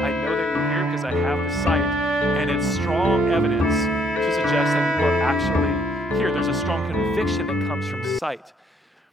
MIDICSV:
0, 0, Header, 1, 6, 480
1, 0, Start_track
1, 0, Tempo, 556070
1, 1429, Time_signature, 7, 3, 24, 8
1, 7067, End_track
2, 0, Start_track
2, 0, Title_t, "Clarinet"
2, 0, Program_c, 0, 71
2, 0, Note_on_c, 0, 72, 102
2, 232, Note_on_c, 0, 71, 91
2, 245, Note_off_c, 0, 72, 0
2, 710, Note_off_c, 0, 71, 0
2, 977, Note_on_c, 0, 69, 83
2, 1438, Note_on_c, 0, 74, 99
2, 1451, Note_off_c, 0, 69, 0
2, 2150, Note_on_c, 0, 69, 77
2, 2162, Note_off_c, 0, 74, 0
2, 2868, Note_off_c, 0, 69, 0
2, 3133, Note_on_c, 0, 69, 95
2, 3595, Note_on_c, 0, 72, 103
2, 3607, Note_off_c, 0, 69, 0
2, 3841, Note_on_c, 0, 71, 96
2, 3854, Note_off_c, 0, 72, 0
2, 4303, Note_on_c, 0, 69, 86
2, 4316, Note_off_c, 0, 71, 0
2, 4541, Note_on_c, 0, 67, 77
2, 4554, Note_off_c, 0, 69, 0
2, 4786, Note_on_c, 0, 65, 82
2, 4799, Note_off_c, 0, 67, 0
2, 5972, Note_off_c, 0, 65, 0
2, 5978, Note_on_c, 0, 64, 88
2, 6229, Note_on_c, 0, 65, 88
2, 6242, Note_off_c, 0, 64, 0
2, 6468, Note_on_c, 0, 69, 91
2, 6481, Note_off_c, 0, 65, 0
2, 7067, Note_off_c, 0, 69, 0
2, 7067, End_track
3, 0, Start_track
3, 0, Title_t, "Viola"
3, 0, Program_c, 1, 41
3, 0, Note_on_c, 1, 64, 92
3, 917, Note_off_c, 1, 64, 0
3, 955, Note_on_c, 1, 62, 92
3, 2356, Note_off_c, 1, 62, 0
3, 2396, Note_on_c, 1, 65, 96
3, 3105, Note_on_c, 1, 64, 105
3, 3118, Note_off_c, 1, 65, 0
3, 5269, Note_on_c, 1, 62, 84
3, 5282, Note_off_c, 1, 64, 0
3, 5977, Note_off_c, 1, 62, 0
3, 5982, Note_on_c, 1, 57, 60
3, 6431, Note_off_c, 1, 57, 0
3, 7067, End_track
4, 0, Start_track
4, 0, Title_t, "Marimba"
4, 0, Program_c, 2, 12
4, 0, Note_on_c, 2, 62, 81
4, 177, Note_off_c, 2, 62, 0
4, 237, Note_on_c, 2, 69, 70
4, 445, Note_off_c, 2, 69, 0
4, 478, Note_on_c, 2, 62, 70
4, 896, Note_off_c, 2, 62, 0
4, 963, Note_on_c, 2, 69, 77
4, 1168, Note_off_c, 2, 69, 0
4, 1200, Note_on_c, 2, 62, 62
4, 1406, Note_off_c, 2, 62, 0
4, 1441, Note_on_c, 2, 62, 83
4, 1858, Note_off_c, 2, 62, 0
4, 1912, Note_on_c, 2, 69, 65
4, 2121, Note_off_c, 2, 69, 0
4, 2154, Note_on_c, 2, 62, 73
4, 2574, Note_off_c, 2, 62, 0
4, 2635, Note_on_c, 2, 69, 75
4, 2843, Note_off_c, 2, 69, 0
4, 2877, Note_on_c, 2, 62, 68
4, 3084, Note_off_c, 2, 62, 0
4, 3118, Note_on_c, 2, 62, 83
4, 3536, Note_off_c, 2, 62, 0
4, 3593, Note_on_c, 2, 69, 71
4, 3802, Note_off_c, 2, 69, 0
4, 3835, Note_on_c, 2, 62, 69
4, 4254, Note_off_c, 2, 62, 0
4, 4313, Note_on_c, 2, 69, 74
4, 4521, Note_off_c, 2, 69, 0
4, 4549, Note_on_c, 2, 62, 68
4, 4760, Note_off_c, 2, 62, 0
4, 4789, Note_on_c, 2, 62, 79
4, 5211, Note_off_c, 2, 62, 0
4, 5274, Note_on_c, 2, 69, 73
4, 5482, Note_off_c, 2, 69, 0
4, 5508, Note_on_c, 2, 62, 76
4, 5931, Note_off_c, 2, 62, 0
4, 5989, Note_on_c, 2, 69, 73
4, 6200, Note_off_c, 2, 69, 0
4, 6223, Note_on_c, 2, 62, 72
4, 6436, Note_off_c, 2, 62, 0
4, 6463, Note_on_c, 2, 62, 66
4, 6888, Note_off_c, 2, 62, 0
4, 6943, Note_on_c, 2, 67, 58
4, 7067, Note_off_c, 2, 67, 0
4, 7067, End_track
5, 0, Start_track
5, 0, Title_t, "Cello"
5, 0, Program_c, 3, 42
5, 472, Note_on_c, 3, 50, 91
5, 917, Note_off_c, 3, 50, 0
5, 951, Note_on_c, 3, 41, 82
5, 1173, Note_off_c, 3, 41, 0
5, 1318, Note_on_c, 3, 36, 81
5, 1537, Note_off_c, 3, 36, 0
5, 1909, Note_on_c, 3, 36, 82
5, 2132, Note_off_c, 3, 36, 0
5, 2263, Note_on_c, 3, 36, 85
5, 2374, Note_off_c, 3, 36, 0
5, 2379, Note_on_c, 3, 41, 83
5, 2495, Note_off_c, 3, 41, 0
5, 2623, Note_on_c, 3, 36, 97
5, 2737, Note_off_c, 3, 36, 0
5, 2869, Note_on_c, 3, 45, 76
5, 3091, Note_off_c, 3, 45, 0
5, 3107, Note_on_c, 3, 38, 91
5, 3330, Note_off_c, 3, 38, 0
5, 3822, Note_on_c, 3, 50, 100
5, 4271, Note_off_c, 3, 50, 0
5, 4304, Note_on_c, 3, 41, 83
5, 4529, Note_off_c, 3, 41, 0
5, 4669, Note_on_c, 3, 36, 85
5, 4891, Note_off_c, 3, 36, 0
5, 5264, Note_on_c, 3, 36, 81
5, 5489, Note_off_c, 3, 36, 0
5, 5610, Note_on_c, 3, 36, 85
5, 5727, Note_off_c, 3, 36, 0
5, 5732, Note_on_c, 3, 41, 86
5, 5851, Note_off_c, 3, 41, 0
5, 5983, Note_on_c, 3, 36, 81
5, 6097, Note_off_c, 3, 36, 0
5, 6218, Note_on_c, 3, 41, 77
5, 6446, Note_off_c, 3, 41, 0
5, 6460, Note_on_c, 3, 43, 78
5, 6687, Note_off_c, 3, 43, 0
5, 6818, Note_on_c, 3, 47, 63
5, 7067, Note_off_c, 3, 47, 0
5, 7067, End_track
6, 0, Start_track
6, 0, Title_t, "Frame drum"
6, 476, Note_on_c, 9, 64, 48
6, 562, Note_off_c, 9, 64, 0
6, 956, Note_on_c, 9, 64, 44
6, 1042, Note_off_c, 9, 64, 0
6, 1439, Note_on_c, 9, 64, 67
6, 1525, Note_off_c, 9, 64, 0
6, 2155, Note_on_c, 9, 64, 44
6, 2241, Note_off_c, 9, 64, 0
6, 2629, Note_on_c, 9, 64, 43
6, 2715, Note_off_c, 9, 64, 0
6, 3103, Note_on_c, 9, 64, 60
6, 3190, Note_off_c, 9, 64, 0
6, 3829, Note_on_c, 9, 64, 47
6, 3915, Note_off_c, 9, 64, 0
6, 4307, Note_on_c, 9, 64, 47
6, 4394, Note_off_c, 9, 64, 0
6, 4788, Note_on_c, 9, 64, 64
6, 4874, Note_off_c, 9, 64, 0
6, 5030, Note_on_c, 9, 64, 18
6, 5116, Note_off_c, 9, 64, 0
6, 5507, Note_on_c, 9, 64, 50
6, 5594, Note_off_c, 9, 64, 0
6, 5982, Note_on_c, 9, 64, 49
6, 6068, Note_off_c, 9, 64, 0
6, 6227, Note_on_c, 9, 64, 19
6, 6314, Note_off_c, 9, 64, 0
6, 7067, End_track
0, 0, End_of_file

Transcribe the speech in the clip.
I know that you're here because I have the sight, and it's strong evidence to suggest that you are actually here. There's a strong conviction that comes from sight.